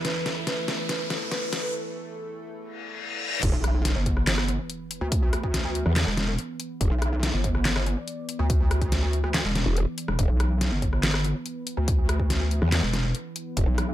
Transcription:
0.00 3.39 E2 medium
0.00 3.39 E3 medium
0.00 1.74 E4 medium
0.00 1.74 B4 medium
0.00 1.74 E5 medium
0.00 riser medium
0.05 3.39 A3 medium
0.05 0.29 B4 medium
0.05 snare medium
0.05 closed hi-hat medium
0.26 snare medium
0.26 closed hi-hat medium
0.47 0.65 B4 medium
0.47 snare medium
0.47 closed hi-hat medium
0.68 snare medium
0.68 closed hi-hat medium
0.79 0.88 B4 medium
0.89 1.13 B4 medium
0.89 snare medium
0.89 closed hi-hat medium
1.10 snare medium
1.10 closed hi-hat medium
1.31 1.50 B4 medium
1.31 snare medium
1.31 closed hi-hat medium
1.53 snare medium
1.53 closed hi-hat medium
1.63 1.72 B4 medium
2.58 reverse cymbal medium
3.43 3.52 E1 loud
3.43 13.93 E3 medium
3.43 13.93 B3 medium
3.43 6.79 B4 medium
3.43 kick loud
3.43 closed hi-hat medium
3.43 crash loud
3.43 impact medium
3.53 3.94 B1 loud
3.64 cross-stick medium
3.64 closed hi-hat medium
3.85 snare medium
3.85 closed hi-hat medium
3.96 4.57 G1 loud
4.06 kick medium
4.06 closed hi-hat medium
4.17 cross-stick medium
4.27 snare loud
4.27 clap loud
4.27 closed hi-hat medium
4.38 cross-stick medium
4.48 closed hi-hat medium
4.70 closed hi-hat medium
4.91 closed hi-hat medium
5.01 5.84 D2 loud
5.12 kick loud
5.12 closed hi-hat medium
5.33 cross-stick medium
5.33 closed hi-hat medium
5.43 kick medium
5.54 snare medium
5.54 closed hi-hat medium
5.75 closed hi-hat medium
5.86 6.05 E2 loud
5.86 cross-stick soft
5.96 snare loud
5.96 clap loud
5.96 closed hi-hat medium
6.07 6.37 E1 loud
6.17 snare medium
6.17 closed hi-hat medium
6.38 closed hi-hat medium
6.60 closed hi-hat medium
6.81 6.90 E1 loud
6.81 10.18 D5 medium
6.81 kick loud
6.81 closed hi-hat medium
6.91 7.32 B1 loud
7.02 cross-stick medium
7.02 closed hi-hat medium
7.23 snare medium
7.23 closed hi-hat medium
7.34 7.95 G1 loud
7.44 kick medium
7.44 closed hi-hat soft
7.55 cross-stick soft
7.65 snare loud
7.65 clap medium
7.65 closed hi-hat medium
7.76 cross-stick medium
7.86 closed hi-hat medium
8.08 closed hi-hat medium
8.29 closed hi-hat medium
8.39 9.22 D2 loud
8.50 kick loud
8.50 closed hi-hat medium
8.71 cross-stick medium
8.71 closed hi-hat soft
8.81 kick medium
8.81 closed hi-hat soft
8.92 snare medium
8.92 closed hi-hat medium
9.13 closed hi-hat soft
9.24 9.43 D2 loud
9.24 cross-stick medium
9.34 snare loud
9.34 clap medium
9.34 closed hi-hat medium
9.45 9.64 E1 loud
9.55 snare medium
9.55 closed hi-hat medium
9.66 9.85 E1 loud
9.77 closed hi-hat medium
9.98 closed hi-hat medium
10.08 10.17 E1 loud
10.08 cross-stick medium
10.19 10.28 E1 loud
10.19 13.56 B4 medium
10.19 kick loud
10.19 closed hi-hat medium
10.29 10.70 B1 loud
10.40 cross-stick medium
10.40 closed hi-hat soft
10.61 snare medium
10.61 closed hi-hat medium
10.72 11.33 G1 loud
10.82 kick medium
10.82 closed hi-hat soft
10.93 cross-stick medium
11.03 snare loud
11.03 clap medium
11.03 closed hi-hat medium
11.14 cross-stick medium
11.24 closed hi-hat medium
11.46 closed hi-hat medium
11.67 closed hi-hat medium
11.77 12.60 D2 loud
11.88 kick loud
11.88 closed hi-hat medium
12.09 cross-stick medium
12.09 closed hi-hat medium
12.20 kick medium
12.30 snare medium
12.30 closed hi-hat medium
12.51 closed hi-hat medium
12.62 12.81 E2 loud
12.62 cross-stick medium
12.72 snare loud
12.72 clap medium
12.72 closed hi-hat medium
12.83 13.13 E1 loud
12.93 snare medium
12.93 closed hi-hat medium
13.15 closed hi-hat medium
13.36 closed hi-hat medium
13.57 13.66 E1 loud
13.57 13.93 D4 medium
13.57 kick loud
13.57 closed hi-hat medium
13.67 13.93 B1 loud
13.78 cross-stick medium
13.78 closed hi-hat medium

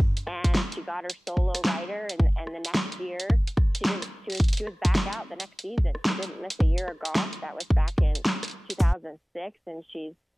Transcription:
0.17 closed hi-hat medium
0.27 cross-stick soft
0.44 kick loud
0.44 closed hi-hat medium
0.55 snare loud
0.72 closed hi-hat soft
1.10 closed hi-hat medium
1.27 closed hi-hat soft
1.37 kick medium
1.55 cross-stick soft
1.55 closed hi-hat medium
1.65 snare loud
2.09 closed hi-hat medium
2.20 kick loud
2.47 cross-stick soft
2.65 closed hi-hat medium
2.74 snare loud
2.92 closed hi-hat soft
3.20 closed hi-hat medium
3.30 kick loud
3.47 closed hi-hat soft
3.57 kick loud
3.57 cross-stick soft
3.75 closed hi-hat medium
3.85 snare loud
4.02 cross-stick soft
4.02 closed hi-hat medium
4.30 closed hi-hat soft
4.32 closed hi-hat soft
4.35 closed hi-hat soft
4.37 closed hi-hat soft
4.40 kick loud
4.40 closed hi-hat soft
4.44 closed hi-hat medium
4.48 closed hi-hat medium
4.53 closed hi-hat medium
4.57 closed hi-hat medium
4.67 cross-stick soft
4.85 kick loud
4.85 closed hi-hat medium
4.95 snare loud
5.13 closed hi-hat soft
5.40 closed hi-hat medium
5.59 closed hi-hat soft
5.78 kick medium
5.95 cross-stick soft
6.05 snare loud
6.23 closed hi-hat medium
6.50 closed hi-hat medium
6.60 kick loud
6.78 closed hi-hat medium
6.88 cross-stick soft
7.05 closed hi-hat medium
7.15 snare loud
7.33 closed hi-hat soft
7.60 closed hi-hat medium
7.70 kick loud
7.88 closed hi-hat soft
7.98 kick loud
7.98 cross-stick soft
8.15 closed hi-hat medium
8.25 snare loud
8.43 cross-stick soft
8.43 closed hi-hat soft
8.45 closed hi-hat soft
8.48 closed hi-hat soft
8.50 closed hi-hat soft
8.51 closed hi-hat soft
8.70 closed hi-hat medium
8.80 kick loud
8.80 cabasa soft

